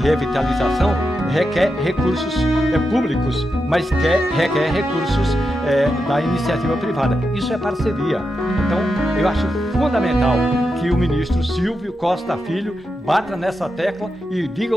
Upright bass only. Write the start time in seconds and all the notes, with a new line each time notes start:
0.03 D#2
0.41 G#1
0.80 D#2
1.19 G#1
1.58 D#2
1.97 D#2
2.36 B1
2.75 D#2
3.14 B1
3.52 D#2
3.91 D#2
4.31 G#1
4.70 D#2
5.09 G#1
5.48 D#2
5.86 D#2
6.26 B1
6.65 D#2
7.03 B1
7.41 D#2
7.79 D#2
8.19 G#1
8.57 D#2
8.96 G#1
9.35 D#2
9.74 D#2
10.13 B1
10.52 D#2
10.91 B1
11.30 D#2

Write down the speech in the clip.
revitalização requer recursos é, públicos, mas quer, requer recursos é, da iniciativa privada. Isso é parceria. Então, eu acho fundamental que o ministro Silvio Costa Filho bata nessa tecla e diga